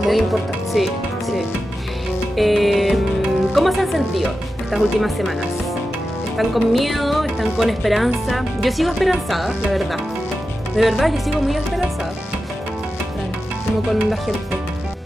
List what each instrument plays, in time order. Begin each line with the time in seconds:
Already playing: upright bass D2, trombone section D3 F#3
0.02 upright piano F#3 F#4, high conga, high timbale, claves
0.19 upright bass F#2, trombone section D3 F#3, high bongo, low bongo, high conga, low timbale, short guiro
0.37 upright piano C#3 C#4, high timbale, short guiro
0.53 trombone section F#3 A#3, high bongo, high conga, high timbale, long guiro, claves
0.69 upright piano E3 E4, high conga
0.86 trombone section A#3 C#4, high bongo, high conga, high timbale, low timbale, short guiro
1.03 upright bass F#2, upright piano A#2 A#3, high bongo, high timbale, short guiro, claves
1.09 trombone section G3 B3
1.20 trombone section F#3 A#3, high bongo, high conga, long guiro
1.37 upright piano E3 E4, high bongo, high conga
1.53 upright bass B1, upright piano A#3 A#4, high bongo, low bongo, high conga, high timbale, low timbale, short guiro, claves
1.72 high bongo, high conga, high timbale, short guiro
1.88 upright piano B2 B3, high bongo, high conga, long guiro
2.05 trombone section D3 F#3, upright piano F#3 F#4, high conga, high timbale
2.22 high bongo, high conga, high timbale, low timbale, short guiro, claves
2.39 upright bass F#2, upright piano D3 D4, high conga, short guiro
2.56 trombone section F#3 A3, high bongo, high conga, high timbale, long guiro
2.72 upright piano F#3 F#4, high conga, high timbale, claves
2.90 upright bass C2, trombone section F#3 A3, high bongo, low bongo, high conga, low timbale, short guiro
3.07 upright piano D#3 D#4, high timbale, short guiro
3.24 trombone section G3 C4, high bongo, high conga, high timbale, long guiro, claves
3.41 upright piano G3 G4, high conga
3.58 trombone section G3 A#3, high bongo, high conga, high timbale, low timbale, short guiro
3.74 upright bass F2, upright piano C3 C4, high bongo, high timbale, short guiro, claves
3.80 trombone section D#3 G3
3.91 trombone section F3 A3, high bongo, high conga, long guiro
4.08 upright piano F3 F4, high bongo, high conga
4.24 upright bass A#1, upright piano C4 C5, high bongo, low bongo, high conga, high timbale, low timbale, short guiro, claves
4.42 high bongo, high conga, high timbale, short guiro
4.59 upright piano A#2 A#3, high bongo, high conga, long guiro
4.74 trombone section A#2, upright piano F3 F4, high conga, high timbale
4.78 trombone section D3
4.92 high bongo, high conga, high timbale, low timbale, short guiro, claves
5.08 upright bass F2, upright piano D3 D4, high conga, short guiro
5.20 trombone section G3
5.26 trombone section D3 F3, high bongo, high conga, high timbale, long guiro
5.42 upright piano F3 F4, high conga, high timbale, claves
5.59 upright bass E2, trombone section D3 F3, high bongo, low bongo, high conga, low timbale, short guiro
5.76 upright piano D3 D4, high conga, high timbale, short guiro
5.93 trombone section B2 E3, high bongo, high conga, high timbale, long guiro, claves
6.10 upright piano E3 E4, high conga
6.27 trombone section B2 D3, high bongo, high conga, high timbale, low timbale, short guiro
6.43 upright bass A1, upright piano A2 A3, high bongo, high timbale, short guiro, claves
6.61 trombone section A2 C#3, high bongo, high conga, high timbale, long guiro
6.78 upright piano E3 E4, high bongo, high conga, low timbale
6.90 upright bass D2, high bongo
6.95 upright piano A3 A4, high conga, low timbale, short guiro, claves
7.12 low bongo, high conga, low timbale, short guiro
7.28 upright piano A2 A3 A4, high bongo, high conga, high timbale, long guiro
7.45 upright piano F#3 F#4 F#5, high conga, high timbale
7.61 upright piano D3 D4 D5, high bongo, high conga, high timbale, low timbale, short guiro, claves
7.79 upright bass A1, short guiro
7.95 upright piano F#3 F#4 F#5, high bongo, high conga, high timbale, long guiro
8.12 upright piano A3 A4 A5, high conga, high timbale, claves
8.30 upright bass G1, high bongo, low bongo, high conga, low timbale, short guiro
8.46 upright piano G3 G4 G5, high conga, high timbale, short guiro
8.63 high bongo, high timbale, long guiro, claves
8.80 upright piano D3 D4 D5, high bongo, high conga
8.96 upright piano G3 G4 G5, high bongo, high conga, high timbale, low timbale, short guiro
9.13 upright bass D2, upright piano D3 D4 D5, high bongo, high conga, low conga, high timbale, short guiro, claves
9.30 high bongo, high conga, low conga, high timbale, long guiro
9.47 upright piano G3 G4 G5, high conga
9.64 upright bass D2, high bongo, low bongo, high conga, high timbale, low timbale, short guiro, claves
9.81 upright piano D3 D4 D5, high bongo, high timbale, short guiro
9.97 upright piano A2 A3 A4, high bongo, high conga, high timbale, long guiro
10.15 upright piano F#3 F#4 F#5, high conga, high timbale
10.31 upright piano D3 D4 D5, high bongo, high conga, high timbale, low timbale, short guiro, claves
10.48 upright bass A1, short guiro
10.65 upright piano F#3 F#4 F#5, high bongo, high conga, high timbale, long guiro
10.82 upright piano A3 A4 A5, high conga, high timbale, claves
10.98 upright bass G1, high bongo, low bongo, high conga, low timbale, short guiro
11.16 upright piano G3 G4 G5, high conga, high timbale, short guiro
11.32 high bongo, high conga, high timbale, long guiro, claves
11.49 upright piano D3 D4 D5, high bongo, high conga
11.66 upright piano G3 G4 G5, high bongo, high conga, high timbale, low timbale, short guiro
11.82 upright bass D2, upright piano D3 D4 D5, high bongo, high conga, low conga, high timbale, short guiro, claves
11.99 high bongo, high conga, high timbale, long guiro
12.16 upright piano G3 G4 G5, high conga
12.32 upright bass D2, high bongo, low bongo, high conga, high timbale, low timbale, short guiro, claves
12.49 upright piano D3 D4 D5, high bongo, high timbale, short guiro
12.66 upright piano A2 A3 A4, high bongo, high conga, high timbale, long guiro
12.83 upright piano F#3 F#4 F#5, high conga, high timbale
12.99 upright piano D3 D4 D5, high bongo, high conga, high timbale, low timbale, short guiro, claves
13.16 upright bass A1, short guiro
13.34 upright piano F#3 F#4 F#5, high bongo, high conga, high timbale, long guiro
13.50 upright piano A3 A4 A5, high conga, high timbale, claves
13.67 upright bass G1, high bongo, low bongo, high conga, low timbale, short guiro
13.83 upright piano G3 G4 G5, high conga, high timbale, short guiro
14.00 high bongo, high conga, high timbale, long guiro, claves
14.17 upright piano D3 D4 D5, high bongo, high conga
14.34 upright piano G3 G4 G5, high bongo, high conga, high timbale, low timbale, short guiro
14.50 upright bass D2, upright piano D3 D4 D5, high bongo, high conga, low conga, high timbale, short guiro, claves
14.67 high bongo, high conga, low conga, high timbale, long guiro
14.84 upright piano G3 G4 G5, high conga